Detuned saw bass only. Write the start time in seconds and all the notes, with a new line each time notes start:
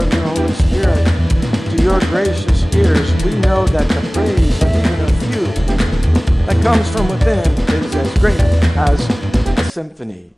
0.01 E1
0.59 E1
0.83 E2
1.19 E2
1.31 D1
1.78 A1
1.90 E1
2.48 E1
2.72 E2
3.08 E2
3.20 D1
3.67 A1
3.79 E1
4.38 E1
4.62 E2
4.98 E2
5.08 D1
5.56 E1
5.92 D1
6.03 E2
6.28 E1
6.50 E2
6.86 E2
6.98 D1
7.45 A1
7.57 E1
8.16 E1
8.39 E2
8.75 E2
8.87 D1
9.34 A1
9.46 E1